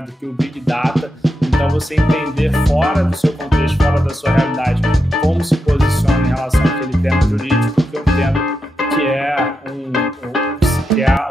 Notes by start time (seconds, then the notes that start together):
0.39 snare
0.67 snare
0.84 snare
0.95 snare
1.24 snare
1.42 snare
1.53 F1 D#4 A4 D5, kick, closed hi-hat
1.70 muted clean electric guitar stroke, closed hi-hat
1.81 muted clean electric guitar stroke, closed hi-hat
1.97 A1 D#4 A4 D5, kick, closed hi-hat
2.09 D#4 A4 D5, snare
2.26 closed hi-hat
2.37 C2, muted clean electric guitar stroke, closed hi-hat
2.54 D#4 A4 D5, closed hi-hat
2.65 D#2, muted clean electric guitar stroke, kick, closed hi-hat
2.82 D#4 A4 D5, closed hi-hat
2.94 F2, muted clean electric guitar stroke, closed hi-hat
3.13 muted clean electric guitar stroke, closed hi-hat
3.24 snare
3.40 muted clean electric guitar stroke, closed hi-hat
3.52 D#2 D#4 A4 D5, kick, closed hi-hat
3.68 G1, muted clean electric guitar stroke, closed hi-hat
3.80 F1 D#4 A4 D5, kick, closed hi-hat
3.97 muted clean electric guitar stroke, closed hi-hat
4.09 muted clean electric guitar stroke, closed hi-hat
4.25 A1 D#4 A4 D5, closed hi-hat
4.38 D#4 A4 D5, snare
4.54 closed hi-hat
4.65 A1, muted clean electric guitar stroke, closed hi-hat
4.83 D#4 A4 D5, closed hi-hat
4.94 F1, muted clean electric guitar stroke, kick, closed hi-hat
5.11 D#4 A4 D5, closed hi-hat
5.23 F2, muted clean electric guitar stroke, closed hi-hat
5.40 muted clean electric guitar stroke, closed hi-hat
5.51 snare
5.68 F1, muted clean electric guitar stroke, kick, closed hi-hat
5.80 G1 D#4 A4 D5, kick, closed hi-hat
5.96 A1, muted clean electric guitar stroke, closed hi-hat
6.08 A#1 D4 G#4 C5, kick, closed hi-hat
6.25 muted clean electric guitar stroke, snare, closed hi-hat
6.36 muted clean electric guitar stroke, closed hi-hat
6.53 D2 D4 G#4 C5, kick, closed hi-hat
6.64 D4 G#4 C5, snare
6.82 closed hi-hat
6.92 F2, muted clean electric guitar stroke, closed hi-hat
7.10 D4 G#4 C5, closed hi-hat
7.21 G#2, kick, closed hi-hat
7.38 muted clean electric guitar stroke, closed hi-hat
7.50 A#2 D4 G#4 C5, closed hi-hat
7.67 muted clean electric guitar stroke, closed hi-hat
7.78 snare
7.95 muted clean electric guitar stroke, closed hi-hat
8.07 F2 D4 G#4 C5, kick, open hi-hat
8.23 G#1, muted clean electric guitar stroke, snare, closed hi-hat
8.35 D4 G#4 C5
8.53 muted clean electric guitar stroke
8.62 muted clean electric guitar stroke
8.79 D4 G#4 C5
8.91 D4 G#4 C5
9.21 muted clean electric guitar stroke
9.37 D4 G#4 C5
9.49 muted clean electric guitar stroke
9.66 muted clean electric guitar stroke
9.95 D4 G#4 C5
10.23 muted clean electric guitar stroke
10.35 D4 G#4 C5
10.51 muted clean electric guitar stroke
10.62 F1 F3 D#4 A4 D5, kick, crash
10.79 muted clean electric guitar stroke, snare, closed hi-hat
10.90 A3, muted clean electric guitar stroke, muted fingered electric bass stroke, closed hi-hat, muted conga
11.06 F2 D#4 A4 D5, kick, closed hi-hat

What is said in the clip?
do que o Big Data. Então, você entender fora do seu contexto, fora da sua realidade, como se posiciona em relação àquele tema jurídico, que eu entendo que é, um, que é